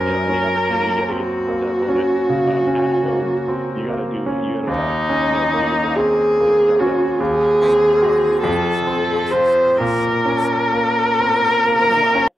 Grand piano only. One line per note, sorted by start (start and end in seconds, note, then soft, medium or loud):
0.00 2.26 F#2 soft
0.29 0.93 C#4 soft
0.70 1.33 A#3 soft
1.10 1.49 C4 soft
1.48 2.13 A#3 soft
1.89 2.53 C#4 soft
2.29 2.93 C#3 soft
2.68 3.32 C#4 soft
3.06 3.72 A#3 soft
3.48 3.89 C4 soft
3.88 4.52 A#3 soft
4.26 4.67 C#4 soft
4.67 7.15 D#2 medium
5.09 5.80 C#4 soft
5.53 6.23 A#3 soft
5.98 6.39 C4 soft
6.40 7.04 A#3 soft
6.81 7.20 C#4 soft
7.20 8.39 D#2 medium
7.61 8.00 C4 soft
8.01 8.39 C4 soft
8.01 8.39 F#4 soft
8.44 9.75 F2 medium
8.87 9.32 C4 soft
9.33 9.76 C4 soft
9.33 9.75 F4 soft
9.80 12.28 A#2 soft
10.25 11.00 C#4 soft
10.72 11.47 A#3 soft
11.20 11.66 C4 soft
11.67 12.28 A#3 soft
12.15 12.28 C#4 soft